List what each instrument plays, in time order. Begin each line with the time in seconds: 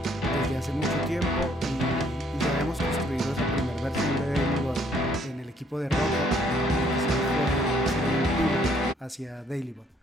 Already playing: transistor combo organ E4 G4 B4
0.04 picked electric bass G1, snare, ride, tambourine
0.22 picked electric bass A1, overdriven electric guitar E2 B2 E3 G3 B3 E4, kick, ride
0.34 kick
0.44 picked electric bass E1, kick, ride
0.64 ride
0.81 picked electric bass G1, overdriven electric guitar E2 B2 E3 G3 B3 E4, snare, ride, tambourine
1.03 ride
1.22 picked electric bass E1, overdriven electric guitar E2 B2 E3 G3 B3 E4, kick, ride
1.42 ride
1.61 picked electric bass B1, snare, ride, tambourine
1.80 overdriven electric guitar E2 B2 E3 G3 B3 E4, kick, ride
1.91 kick
2.00 picked electric bass D2, kick, ride
2.20 ride
2.40 picked electric bass B1, overdriven electric guitar E2 B2 E3 G3 B3, snare, ride, tambourine
2.44 overdriven electric guitar E4
2.61 ride
2.77 picked electric bass E1, overdriven electric guitar E2 B2 E3, transistor combo organ E4 G4, kick, ride
2.81 overdriven electric guitar G3 B3 E4, transistor combo organ B4
3.00 ride
3.18 picked electric bass G1, snare, ride, tambourine
3.37 picked electric bass A1, overdriven electric guitar E2 B2 E3 G3 B3 E4, kick, ride
3.49 kick
3.58 picked electric bass E1, kick, ride
3.78 ride
3.95 picked electric bass G1, overdriven electric guitar E2 B2 E3 G3 B3 E4, snare, ride, tambourine
4.17 ride
4.35 picked electric bass E1, overdriven electric guitar E2 B2 E3 G3 B3 E4, kick, ride
4.56 ride
4.74 picked electric bass B1, snare, ride, tambourine
4.92 overdriven electric guitar E2 B2 E3 G3 B3 E4, kick, ride
5.04 kick
5.14 kick, crash
5.90 picked electric bass E1, overdriven electric guitar E2 B2 E3 G3 B3 G4, transistor combo organ E4 G4, kick, crash
5.94 transistor combo organ B4
6.11 overdriven electric guitar E2 B2 E3 G3 B3 G4, tambourine
6.29 picked electric bass G1, overdriven electric guitar E2 B2 E3 G3 B3 G4, kick, snare, open hi-hat, tambourine
6.49 picked electric bass B1, overdriven electric guitar E2 B2 E3 G3 B3 G4, tambourine
6.68 picked electric bass D2, overdriven electric guitar E2 B2 E3 G3 B3 G4, kick, open hi-hat, tambourine
6.88 overdriven electric guitar E2 B2 E3 G3 B3 G4, tambourine
7.08 picked electric bass B1, overdriven electric guitar E2 B2 E3 G3 B3 G4, kick, snare, open hi-hat, tambourine
7.27 overdriven electric guitar E2 B2 E3 G3 B3 G4, tambourine
7.46 picked electric bass E1, overdriven electric guitar E2 B2 E3 G3 B3 G4, kick, open hi-hat
7.66 picked electric bass B1, overdriven electric guitar E2 B2 E3 G3 B3 G4, tambourine
7.85 picked electric bass G1, overdriven electric guitar E2 B2 E3 G3 B3, kick, snare, open hi-hat, tambourine
7.90 overdriven electric guitar G4
8.05 overdriven electric guitar E2 B2 E3 G3 B3 G4, tambourine
8.24 picked electric bass E1, overdriven electric guitar E2 B2 E3 G3 B3 G4, kick, open hi-hat, tambourine
8.44 overdriven electric guitar E2 B2 E3 G3 B3 G4
8.64 picked electric bass B1, overdriven electric guitar E2 B2 E3 G3 B3 G4, kick, snare, open hi-hat, tambourine
8.83 overdriven electric guitar E2 B2 E3 G3 B3 G4, tambourine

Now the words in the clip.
desde hace mucho tiempo y, y ya habíamos construido esa primera versión de DailyBot en el equipo de Roca y lo que hicimos fue hacer un pivot hacia DailyBot.